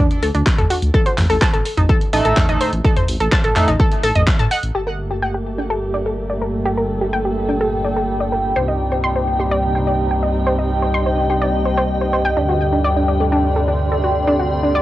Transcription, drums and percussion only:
0.11 closed hi-hat medium
0.23 open hi-hat loud
0.35 closed hi-hat medium
0.46 kick loud
0.46 clap loud
0.46 closed hi-hat medium
0.58 closed hi-hat medium
0.58 mid tom medium
0.70 open hi-hat loud
0.82 closed hi-hat medium
0.94 kick loud
0.94 closed hi-hat medium
1.06 closed hi-hat medium
1.18 clap medium
1.18 mid tom medium
1.18 open hi-hat medium
1.30 open hi-hat medium
1.42 kick loud
1.42 clap loud
1.42 closed hi-hat medium
1.54 closed hi-hat medium
1.65 open hi-hat loud
1.77 closed hi-hat medium
1.77 mid tom medium
1.89 kick loud
1.89 closed hi-hat medium
2.01 closed hi-hat medium
2.13 open hi-hat loud
2.25 closed hi-hat medium
2.37 kick loud
2.37 clap loud
2.37 closed hi-hat medium
2.37 mid tom medium
2.49 closed hi-hat medium
2.61 open hi-hat loud
2.73 closed hi-hat medium
2.85 kick loud
2.85 closed hi-hat medium
2.96 closed hi-hat medium
2.96 mid tom medium
3.08 open hi-hat loud
3.20 closed hi-hat medium
3.32 kick loud
3.32 clap loud
3.32 closed hi-hat medium
3.44 closed hi-hat medium
3.56 clap medium
3.56 mid tom medium
3.56 open hi-hat loud
3.68 closed hi-hat medium
3.80 kick loud
3.80 closed hi-hat medium
3.92 closed hi-hat medium
4.03 open hi-hat loud
4.16 closed hi-hat medium
4.16 mid tom medium
4.27 kick loud
4.27 clap loud
4.27 closed hi-hat medium
4.39 closed hi-hat medium
4.51 open hi-hat loud
4.63 closed hi-hat medium

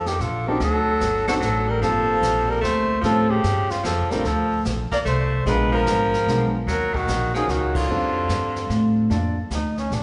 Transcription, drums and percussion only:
0.06 snare soft
0.20 snare soft
0.60 brush sweep soft
0.60 snare soft
1.01 snare medium
1.01 hi-hat pedal medium
1.28 snare medium
1.41 snare soft
1.82 brush sweep soft
1.82 snare soft
2.22 snare medium
2.22 hi-hat pedal medium
2.63 snare soft
3.04 brush sweep medium
3.04 snare soft
3.44 snare medium
3.44 hi-hat pedal medium
3.70 snare soft
3.84 snare medium
3.84 hi-hat pedal medium
4.11 snare soft
4.25 brush sweep medium
4.25 snare medium
4.65 snare medium
4.65 hi-hat pedal soft
4.92 kick soft
4.92 snare soft
5.05 snare soft
5.46 brush sweep soft
5.46 snare medium
5.86 snare medium
5.86 hi-hat pedal medium
6.14 snare soft
6.28 snare soft
6.68 brush sweep medium
6.68 snare medium
6.94 kick medium
7.08 snare medium
7.08 hi-hat pedal medium
7.35 snare soft
7.49 snare soft
7.75 kick medium
7.75 crash medium
7.89 brush sweep soft
8.29 snare medium
8.29 hi-hat pedal medium
8.56 snare soft
8.70 snare soft
9.10 brush sweep soft
9.10 snare soft
9.50 snare medium
9.50 hi-hat pedal medium
9.77 snare soft
9.91 snare soft

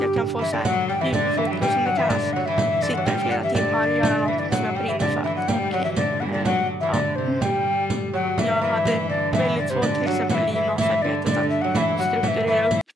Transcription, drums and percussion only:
0.16 frame drum medium
0.65 riq medium
0.65 frame drum medium
1.13 riq medium
1.13 frame drum medium
1.37 frame drum soft
1.62 riq medium
1.62 frame drum medium
2.10 riq medium
2.10 frame drum medium
2.35 frame drum soft
2.58 riq medium
2.58 frame drum medium
3.06 riq medium
3.06 frame drum medium
3.55 riq medium
3.55 frame drum loud
3.80 frame drum soft
4.03 riq medium
4.03 frame drum loud
4.28 frame drum soft
4.52 riq medium
4.52 frame drum loud
5.00 riq medium
5.00 frame drum medium
5.25 frame drum soft
5.48 riq medium
5.48 frame drum medium
5.96 riq medium
5.96 frame drum medium
6.21 frame drum soft
6.45 riq medium
6.45 frame drum medium
6.93 riq medium
6.93 frame drum medium
7.18 frame drum soft
7.42 riq medium
7.42 frame drum medium
7.90 riq medium
7.90 frame drum medium
8.38 riq medium
8.38 frame drum medium
8.85 riq medium
8.85 frame drum medium
9.33 riq medium
9.33 frame drum medium
9.82 riq medium
9.82 frame drum medium
10.29 riq medium
10.29 frame drum medium
10.78 riq medium
10.78 frame drum medium
11.26 riq medium
11.26 frame drum medium
11.51 frame drum soft
11.75 riq medium
11.75 frame drum medium
12.23 riq soft
12.23 frame drum medium
12.71 riq medium
12.71 frame drum medium

